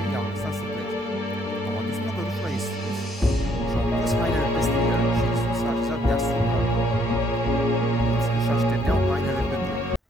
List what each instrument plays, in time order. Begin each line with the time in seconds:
Already playing: cello section G2, viola section A#3, violin section A4 D5, grand piano F5
0.05 cello section G3
0.39 double bass section G1, cello section G2, viola section A#3, violin section A4 D5, cymbal swell
0.75 cello section G3
1.11 cello section G3
1.46 cello section G2
1.81 cello section G2
2.16 cello section G3
2.52 cello section G2
2.87 cello section G3
3.21 double bass section A#1, cello section A#2, viola section A#3, french horn section C#4 G#4, violin section G#4 C#5 A#5, taiko, impact
3.58 cello section A#3, taiko low-mid
3.76 taiko
3.92 cello section A#3, grand piano D#4 D#5, violin section B5
4.11 taiko low-mid
4.28 cello section A#2, taiko
4.63 cello section A#2, french horn section C#4 G#4, taiko
4.98 cello section A#3
5.17 taiko
5.34 cello section A#2
5.69 cello section A#3
6.04 double bass section A#1, cello section A#2, viola section A#3, french horn section C#4 G#4, violin section G#4 C#5, grand piano F5, taiko
6.39 cello section A#3, taiko low-mid
6.58 taiko
6.75 cello section A#3
6.93 taiko low-mid
7.10 cello section A#2, taiko
7.34 violin section A#5
7.45 cello section A#2, french horn section C#4 G#4, taiko
7.80 cello section A#3
7.99 taiko
8.15 cello section A#2
8.52 cello section A#3, grand piano D#6
8.87 double bass section F#1, cello section F#2, french horn section A#3 F#4, viola section A#3, violin section C#5 C#6, taiko
9.23 cello section F#3
9.40 taiko
9.57 cello section F#3, violin section F#4 D#6